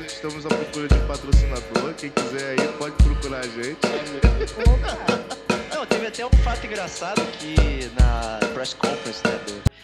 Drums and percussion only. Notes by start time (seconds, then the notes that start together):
0.09 ride, shaker
0.30 shaker
0.50 cross-stick, ride, shaker
0.73 shaker
0.90 kick, cross-stick, ride, shaker
1.14 shaker
1.32 kick, ride, shaker
1.56 shaker
1.75 cross-stick, ride, shaker
1.98 shaker
2.17 cross-stick, ride, shaker
2.39 shaker
2.58 cross-stick, ride, shaker
2.81 shaker
2.99 kick, ride, shaker
3.22 shaker
3.43 ride, shaker
3.63 shaker
3.83 cross-stick, ride, shaker
4.06 shaker
4.23 kick, cross-stick, ride, shaker
4.47 shaker
4.65 kick, ride, shaker
4.88 shaker
5.08 cross-stick, ride, shaker
5.31 shaker
5.50 cross-stick, ride, shaker
5.72 shaker
5.91 cross-stick, ride, shaker
6.14 shaker
6.33 kick, ride, shaker
6.55 shaker
6.75 ride, shaker
6.96 shaker
7.16 cross-stick, ride, shaker
7.40 shaker
7.56 kick, cross-stick, ride, shaker
7.81 shaker
7.99 kick, ride, shaker
8.22 shaker
8.41 cross-stick, ride, shaker
8.65 shaker
8.83 cross-stick, ride, shaker
9.05 shaker
9.25 cross-stick, ride, shaker
9.48 shaker